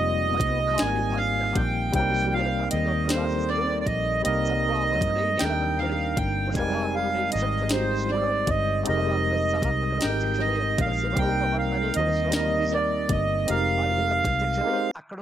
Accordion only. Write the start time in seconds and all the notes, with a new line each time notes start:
Already playing: D#5
0.79 G#5
1.18 F5
1.56 G5
1.95 G5
2.33 F5
2.71 D#5
3.10 C5
3.49 D5
3.80 D5
3.86 D#5
4.25 D#5
5.40 G5
5.78 F5
6.16 G5
6.56 G#5
6.95 F5
7.32 D#5
7.72 C5
8.11 D5
8.50 D#5
8.88 D#5
10.03 G5
10.41 D#5
10.81 F5
11.18 G5
11.59 F5
11.96 D#5
12.35 D#5
12.74 D5
13.11 D#5
13.49 F5